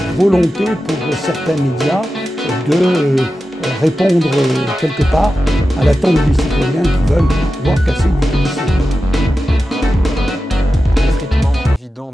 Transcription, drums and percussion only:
0.09 snare soft
0.20 ride medium
0.43 kick loud
0.43 ride medium
0.55 ride soft
0.66 kick medium
0.66 ride medium
0.89 snare loud
0.89 ride medium
1.12 snare soft
1.12 open hi-hat medium
1.24 snare soft
1.35 kick loud
1.35 ride medium
1.46 snare soft
1.57 ride medium
1.80 snare loud
1.80 ride medium
1.92 kick medium
2.03 snare medium
2.03 ride medium
2.15 kick medium
2.26 ride medium
2.38 snare medium
2.49 snare medium
2.49 ride medium
2.61 kick loud
2.72 snare loud
2.72 ride medium
2.84 ride soft
2.95 snare medium
2.95 ride medium
3.18 ride medium
3.41 kick medium
3.41 ride medium
3.52 kick medium
3.64 snare loud
3.64 ride medium
3.75 snare soft
3.87 ride medium
4.09 kick loud
4.09 ride medium
4.21 ride soft
4.33 snare medium
4.33 ride medium
4.38 snare medium
4.38 ride medium
4.44 snare loud
4.44 ride medium
4.50 snare medium
4.50 ride medium
4.55 kick loud
4.55 ride medium
4.67 snare soft
4.78 ride medium
5.01 kick loud
5.01 ride medium
5.13 snare soft
5.24 ride medium
5.47 snare loud
5.47 ride medium
5.59 kick loud
5.70 snare soft
5.70 ride medium
5.82 kick loud
5.93 ride medium
6.05 snare medium
6.16 snare medium
6.16 ride medium
6.28 kick loud
6.39 snare loud
6.39 ride medium
6.50 ride soft
6.62 snare medium
6.62 ride medium
6.84 ride medium
7.08 kick medium
7.08 ride medium
7.19 kick medium
7.30 snare loud
7.30 ride medium
7.42 snare soft
7.53 ride medium
7.76 kick loud
7.76 ride medium
7.88 ride soft
7.99 kick loud
7.99 ride medium
8.22 snare loud
8.22 ride medium
8.45 snare soft
8.45 open hi-hat medium
8.57 snare medium
8.68 kick loud
8.68 ride medium
8.80 snare soft
8.91 ride medium
9.14 snare loud
9.14 ride medium
9.25 kick medium
9.37 snare medium
9.37 ride medium
9.48 kick loud
9.60 ride medium
9.71 snare medium
9.82 snare medium
9.82 ride medium
9.94 kick loud
10.05 snare loud
10.05 ride medium
10.17 ride soft
10.28 snare medium
10.28 ride medium
10.51 ride medium
10.74 kick loud
10.74 ride medium
10.85 kick medium
10.97 snare loud
10.97 ride medium
11.09 snare soft
11.20 ride medium
11.42 kick loud
11.42 ride medium
11.54 ride soft
11.65 kick loud
11.65 ride medium

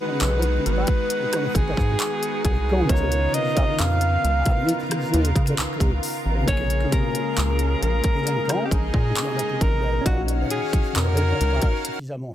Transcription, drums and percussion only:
0.21 clap loud
0.21 closed hi-hat medium
0.42 closed hi-hat soft
0.66 closed hi-hat soft
0.87 kick loud
0.87 closed hi-hat soft
1.10 closed hi-hat medium
1.33 cross-stick medium
1.33 closed hi-hat medium
1.55 kick medium
1.55 closed hi-hat medium
1.77 kick loud
2.00 clap loud
2.00 closed hi-hat medium
2.23 closed hi-hat medium
2.45 kick medium
2.45 closed hi-hat medium
2.89 kick loud
2.89 closed hi-hat medium
3.12 closed hi-hat medium
3.34 closed hi-hat medium
3.57 kick loud
3.57 closed hi-hat medium
3.79 clap loud
3.79 closed hi-hat medium
4.01 closed hi-hat soft
4.25 closed hi-hat soft
4.46 kick medium
4.46 closed hi-hat soft
4.69 closed hi-hat medium
4.91 cross-stick medium
4.91 closed hi-hat medium
5.14 closed hi-hat medium
5.25 closed hi-hat medium
5.36 kick loud
5.36 closed hi-hat medium
5.47 closed hi-hat medium
5.58 clap loud
5.58 closed hi-hat medium
5.80 kick loud
5.80 closed hi-hat medium
6.03 open hi-hat medium
6.48 kick loud
6.48 closed hi-hat medium
6.70 closed hi-hat medium
6.92 kick loud
6.92 closed hi-hat medium
7.15 closed hi-hat medium
7.37 clap loud
7.37 closed hi-hat medium
7.59 closed hi-hat soft
7.83 closed hi-hat soft
8.04 kick loud
8.04 closed hi-hat soft
8.27 closed hi-hat medium
8.49 cross-stick medium
8.49 closed hi-hat medium
8.71 kick loud
8.71 closed hi-hat medium
8.94 kick loud
9.16 clap loud
9.16 closed hi-hat medium
9.39 closed hi-hat medium
9.61 kick medium
9.61 closed hi-hat medium
10.06 kick loud
10.06 closed hi-hat medium
10.28 closed hi-hat medium
10.50 closed hi-hat medium
10.73 kick loud
10.73 closed hi-hat medium
10.95 clap loud
10.95 closed hi-hat medium
11.17 closed hi-hat soft
11.41 closed hi-hat soft
11.62 kick loud
11.62 closed hi-hat medium
11.85 closed hi-hat medium

